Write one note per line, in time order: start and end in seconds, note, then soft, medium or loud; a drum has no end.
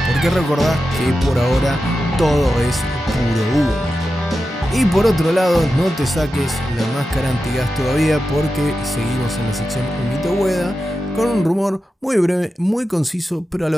0.00 0.37 F1 loud
0.00 0.58 F2 medium
0.00 0.58 C3 loud
0.00 0.59 F3 medium
0.00 0.59 A3 loud
0.00 0.45 A3 loud
0.00 0.59 C4 loud
0.00 0.45 C4 loud
0.00 0.45 F4 loud
0.00 0.44 A4 loud
0.00 0.26 A5 loud
0.29 closed hi-hat medium
0.46 muted distorted electric guitar stroke medium
0.60 0.95 F1 medium
0.60 2.12 F2 medium
0.60 2.12 C3 medium
0.60 1.22 F3 medium
0.60 2.13 F3 medium
0.60 0.89 A3 loud
0.60 2.13 A3 medium
0.60 0.91 C4 loud
0.60 2.14 C4 medium
0.60 0.90 F4 loud
0.60 0.91 A4 medium
0.60 snare loud
0.60 closed hi-hat loud
0.60 tambourine loud
0.90 1.06 A3 medium
0.90 1.06 C4 medium
0.90 1.06 F4 medium
0.90 1.05 A4 medium
0.90 snare soft
0.90 closed hi-hat medium
1.05 1.40 F2 medium
1.05 muted distorted electric guitar stroke medium
1.21 kick medium
1.21 closed hi-hat loud
1.36 1.51 C4 medium
1.36 1.53 F4 medium
1.36 1.53 A4 medium
1.52 1.75 A1 medium
1.52 1.84 A3 medium
1.52 1.70 C4 medium
1.52 1.69 F4 medium
1.52 1.68 A4 medium
1.52 kick medium
1.52 closed hi-hat medium
1.69 1.84 C4 medium
1.69 1.84 F4 medium
1.69 1.85 A4 medium
1.82 2.10 A1 medium
1.82 2.44 F3 loud
1.82 2.14 A3 loud
1.82 2.14 C4 loud
1.82 2.15 F4 loud
1.82 2.16 A4 loud
1.82 high tom medium
1.98 mid tom medium
2.12 2.41 G1 medium
2.12 2.44 A3 medium
2.12 2.31 C4 medium
2.12 mid tom loud
2.16 2.31 F4 medium
2.16 2.30 A4 medium
2.30 2.44 C4 medium
2.30 2.44 F4 medium
2.30 2.44 A4 medium
2.30 floor tom loud
2.44 2.91 G1 loud
2.44 2.91 G2 medium
2.44 2.75 D3 medium
2.44 2.63 G3 medium
2.44 3.08 G3 medium
2.44 2.60 B3 medium
2.44 2.94 B3 loud
2.44 2.59 D4 medium
2.44 2.94 D4 medium
2.44 2.92 B4 loud
2.44 kick loud
2.44 closed hi-hat medium
2.61 2.76 G3 medium
2.61 2.77 B3 medium
2.61 2.78 D4 medium
2.76 3.06 D3 medium
2.76 2.94 G3 medium
2.76 2.93 B3 medium
2.76 2.91 D4 medium
2.76 closed hi-hat medium
2.92 3.05 G3 soft
2.92 3.07 B3 medium
2.92 3.09 B3 medium
2.92 3.07 D4 medium
2.92 3.08 D4 soft
2.92 3.09 B4 medium
3.05 3.30 G1 medium
3.05 3.68 G2 medium
3.05 3.35 D3 medium
3.05 3.37 G3 medium
3.05 3.39 G3 medium
3.05 3.38 B3 medium
3.05 3.38 D4 loud
3.05 kick medium
3.05 snare loud
3.05 closed hi-hat medium
3.05 tambourine loud
3.09 3.40 B3 medium
3.09 3.40 D4 medium
3.09 3.42 B4 medium
3.37 3.83 D3 medium
3.37 3.54 G3 medium
3.37 3.85 G3 medium
3.37 3.53 B3 medium
3.37 3.50 D4 medium
3.37 closed hi-hat medium
3.42 3.55 B3 medium
3.42 3.56 D4 medium
3.42 3.54 B4 medium
3.52 3.76 G1 medium
3.52 3.86 G3 medium
3.52 3.84 B3 medium
3.52 3.82 D4 medium
3.56 muted distorted electric guitar stroke soft
3.69 kick medium
3.69 closed hi-hat medium
3.83 4.42 E2 medium
3.83 4.14 B3 medium
3.83 4.02 B3 medium
3.83 4.12 D4 medium
3.83 4.02 D4 medium
3.83 4.03 B4 medium
3.87 4.16 G3 soft
4.00 4.33 G3 medium
4.00 4.17 B3 medium
4.00 4.17 D4 medium
4.00 4.16 B4 medium
4.00 closed hi-hat soft
4.13 4.30 G3 medium
4.13 4.31 B3 medium
4.13 4.32 D4 medium
4.18 muted distorted electric guitar stroke soft
4.30 4.59 G2 medium
4.30 4.60 D3 medium
4.30 4.60 G3 medium
4.30 4.60 B3 medium
4.30 4.61 D4 medium
4.30 snare loud
4.30 closed hi-hat medium
4.30 tambourine loud
4.34 4.61 G3 medium
4.34 4.62 B3 medium
4.34 4.62 D4 medium
4.34 4.62 B4 loud
4.60 4.85 F1 medium
4.60 4.90 F2 medium
4.60 4.90 C3 medium
4.60 4.78 F3 medium
4.60 4.93 F3 medium
4.60 4.76 A3 medium
4.60 4.74 C4 medium
4.60 kick medium
4.60 closed hi-hat medium
4.65 4.94 A3 medium
4.65 4.94 C4 medium
4.65 4.95 F4 medium
4.65 4.95 A4 medium
4.75 4.91 F3 medium
4.75 4.92 A3 medium
4.75 4.93 C4 medium
4.91 5.16 F1 loud
4.91 5.38 F2 medium
4.91 5.21 C3 medium
4.91 5.08 F3 medium
4.91 5.55 F3 medium
4.91 5.07 A3 medium
4.91 5.55 A3 medium
4.91 5.05 C4 medium
4.91 closed hi-hat medium
4.95 5.42 C4 medium
4.95 5.41 F4 medium
4.95 5.40 A4 medium
5.07 5.21 F3 soft
5.07 5.23 A3 medium
5.07 5.24 C4 medium
5.23 5.54 C3 medium
5.23 5.40 F3 medium
5.23 5.39 A3 medium
5.23 5.37 C4 medium
5.23 closed hi-hat medium
5.38 5.54 F3 medium
5.38 5.55 A3 medium
5.38 5.56 C4 medium
5.38 5.56 F4 medium
5.38 5.57 A4 medium
5.43 5.56 C4 soft
5.55 5.78 F1 medium
5.55 6.17 F2 medium
5.55 5.83 C3 medium
5.55 5.84 F3 medium
5.55 6.18 F3 medium
5.55 5.85 A3 medium
5.55 5.87 A3 medium
5.55 5.87 C4 medium
5.55 5.88 F4 medium
5.55 5.88 A4 medium
5.55 kick medium
5.55 snare medium
5.55 closed hi-hat medium
5.55 tambourine medium
5.85 6.32 C3 medium
5.85 6.03 F3 medium
5.85 6.02 A3 medium
5.85 6.01 C4 medium
5.85 6.02 C4 medium
5.85 closed hi-hat medium
5.89 6.02 F4 medium
5.89 6.02 A4 medium
6.02 6.13 F1 medium
6.02 6.34 F3 soft
6.02 6.32 A3 medium
6.02 6.30 C4 medium
6.02 muted distorted electric guitar stroke soft
6.17 kick medium
6.17 closed hi-hat medium
6.31 6.44 F2 medium
6.31 6.66 F3 medium
6.31 6.65 A3 medium
6.31 6.63 C4 medium
6.31 6.50 F4 medium
6.31 6.50 A4 medium
6.35 6.50 C4 soft
6.49 6.72 F1 medium
6.49 6.64 A3 medium
6.49 6.64 C4 medium
6.49 6.64 F4 medium
6.49 6.64 A4 medium
6.49 closed hi-hat medium
6.64 6.79 F3 soft
6.64 6.79 A3 medium
6.64 6.81 C4 medium
6.64 muted distorted electric guitar stroke soft
6.79 7.39 F2 medium
6.79 7.10 C3 medium
6.79 7.39 F3 medium
6.79 7.10 F3 medium
6.79 7.09 A3 medium
6.79 7.12 A3 medium
6.79 7.10 C4 medium
6.79 7.13 C4 medium
6.79 7.11 F4 medium
6.79 7.11 A4 medium
6.79 snare loud
6.79 closed hi-hat medium
6.79 tambourine loud
7.10 7.34 F#1 medium
7.10 7.40 C3 medium
7.10 7.29 F3 medium
7.10 7.39 A3 medium
7.10 7.28 A3 medium
7.10 7.40 C4 medium
7.10 7.26 C4 medium
7.10 7.40 F4 medium
7.10 7.40 A4 medium
7.10 kick medium
7.10 closed hi-hat medium
7.27 7.42 F3 soft
7.27 7.41 A3 medium
7.27 7.40 C4 medium
7.40 11.36 G1 medium
7.40 11.40 G2 medium
7.40 11.41 D3 medium
7.40 11.41 G3 medium
7.40 11.42 B3 medium
7.40 11.42 D4 medium
7.45 11.42 D4 medium
7.45 11.42 G4 medium